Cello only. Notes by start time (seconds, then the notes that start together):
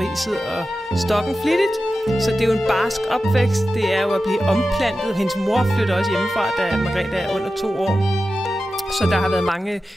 Already playing: E2
0.91 F2
2.07 C2
3.24 G2
4.40 F#2
5.55 G2
6.71 D2
7.87 G2
9.01 F2